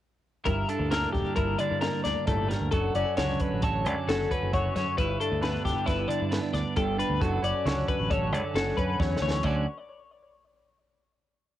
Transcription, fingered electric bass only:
0, 0, Header, 1, 2, 480
1, 0, Start_track
1, 0, Key_signature, 2, "major"
1, 0, Tempo, 448766
1, 496, Time_signature, 5, 2, 24, 8
1, 12403, End_track
2, 0, Start_track
2, 0, Title_t, "Fingered electric bass"
2, 0, Program_c, 0, 33
2, 493, Note_on_c, 0, 31, 80
2, 677, Note_off_c, 0, 31, 0
2, 849, Note_on_c, 0, 38, 82
2, 1128, Note_off_c, 0, 38, 0
2, 1225, Note_on_c, 0, 28, 73
2, 1315, Note_off_c, 0, 28, 0
2, 1467, Note_on_c, 0, 31, 80
2, 1649, Note_off_c, 0, 31, 0
2, 1832, Note_on_c, 0, 43, 74
2, 2013, Note_off_c, 0, 43, 0
2, 2195, Note_on_c, 0, 38, 79
2, 2284, Note_off_c, 0, 38, 0
2, 2429, Note_on_c, 0, 31, 91
2, 2704, Note_off_c, 0, 31, 0
2, 2787, Note_on_c, 0, 38, 69
2, 2880, Note_off_c, 0, 38, 0
2, 2915, Note_on_c, 0, 30, 84
2, 3097, Note_off_c, 0, 30, 0
2, 3155, Note_on_c, 0, 30, 74
2, 3246, Note_off_c, 0, 30, 0
2, 3402, Note_on_c, 0, 37, 83
2, 3582, Note_off_c, 0, 37, 0
2, 3766, Note_on_c, 0, 33, 69
2, 4129, Note_off_c, 0, 33, 0
2, 4129, Note_on_c, 0, 37, 84
2, 4216, Note_off_c, 0, 37, 0
2, 4360, Note_on_c, 0, 30, 81
2, 4542, Note_off_c, 0, 30, 0
2, 4734, Note_on_c, 0, 30, 75
2, 5003, Note_off_c, 0, 30, 0
2, 5087, Note_on_c, 0, 42, 77
2, 5176, Note_off_c, 0, 42, 0
2, 5333, Note_on_c, 0, 31, 85
2, 5510, Note_off_c, 0, 31, 0
2, 5686, Note_on_c, 0, 38, 77
2, 5957, Note_off_c, 0, 38, 0
2, 6043, Note_on_c, 0, 28, 80
2, 6133, Note_off_c, 0, 28, 0
2, 6286, Note_on_c, 0, 31, 82
2, 6466, Note_off_c, 0, 31, 0
2, 6648, Note_on_c, 0, 43, 74
2, 6826, Note_off_c, 0, 43, 0
2, 6991, Note_on_c, 0, 38, 86
2, 7085, Note_off_c, 0, 38, 0
2, 7238, Note_on_c, 0, 31, 86
2, 7510, Note_off_c, 0, 31, 0
2, 7591, Note_on_c, 0, 38, 74
2, 7684, Note_off_c, 0, 38, 0
2, 7716, Note_on_c, 0, 30, 90
2, 7897, Note_off_c, 0, 30, 0
2, 7946, Note_on_c, 0, 30, 71
2, 8040, Note_off_c, 0, 30, 0
2, 8188, Note_on_c, 0, 37, 73
2, 8371, Note_off_c, 0, 37, 0
2, 8553, Note_on_c, 0, 33, 75
2, 8904, Note_off_c, 0, 33, 0
2, 8904, Note_on_c, 0, 37, 75
2, 8996, Note_off_c, 0, 37, 0
2, 9138, Note_on_c, 0, 30, 82
2, 9323, Note_off_c, 0, 30, 0
2, 9391, Note_on_c, 0, 42, 67
2, 9604, Note_off_c, 0, 42, 0
2, 9622, Note_on_c, 0, 40, 75
2, 9838, Note_off_c, 0, 40, 0
2, 9848, Note_on_c, 0, 38, 75
2, 10070, Note_off_c, 0, 38, 0
2, 10101, Note_on_c, 0, 38, 79
2, 10324, Note_off_c, 0, 38, 0
2, 12403, End_track
0, 0, End_of_file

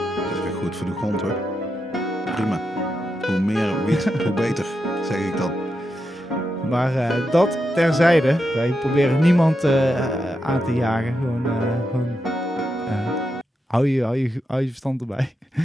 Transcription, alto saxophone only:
0, 0, Header, 1, 2, 480
1, 0, Start_track
1, 0, Tempo, 644468
1, 1444, Time_signature, 4, 2, 24, 8
1, 9989, End_track
2, 0, Start_track
2, 0, Title_t, "Alto saxophone"
2, 0, Program_c, 0, 65
2, 0, Note_on_c, 0, 68, 87
2, 823, Note_off_c, 0, 68, 0
2, 1447, Note_on_c, 0, 66, 94
2, 1669, Note_off_c, 0, 66, 0
2, 1688, Note_on_c, 0, 66, 84
2, 2376, Note_off_c, 0, 66, 0
2, 2409, Note_on_c, 0, 71, 101
2, 2516, Note_off_c, 0, 71, 0
2, 2647, Note_on_c, 0, 68, 89
2, 2889, Note_on_c, 0, 70, 87
2, 2901, Note_off_c, 0, 68, 0
2, 3120, Note_off_c, 0, 70, 0
2, 3124, Note_on_c, 0, 70, 84
2, 3183, Note_off_c, 0, 70, 0
2, 3255, Note_on_c, 0, 68, 88
2, 4665, Note_off_c, 0, 68, 0
2, 5291, Note_on_c, 0, 71, 100
2, 5420, Note_on_c, 0, 75, 90
2, 5431, Note_off_c, 0, 71, 0
2, 5768, Note_on_c, 0, 76, 92
2, 5779, Note_off_c, 0, 75, 0
2, 6010, Note_on_c, 0, 73, 94
2, 6021, Note_off_c, 0, 76, 0
2, 6243, Note_off_c, 0, 73, 0
2, 6248, Note_on_c, 0, 70, 91
2, 6491, Note_on_c, 0, 68, 84
2, 6502, Note_off_c, 0, 70, 0
2, 6727, Note_off_c, 0, 68, 0
2, 6731, Note_on_c, 0, 69, 70
2, 6848, Note_off_c, 0, 69, 0
2, 6863, Note_on_c, 0, 71, 85
2, 6969, Note_on_c, 0, 73, 78
2, 6980, Note_off_c, 0, 71, 0
2, 7686, Note_off_c, 0, 73, 0
2, 9127, Note_on_c, 0, 66, 94
2, 9348, Note_off_c, 0, 66, 0
2, 9374, Note_on_c, 0, 66, 84
2, 9989, Note_off_c, 0, 66, 0
2, 9989, End_track
0, 0, End_of_file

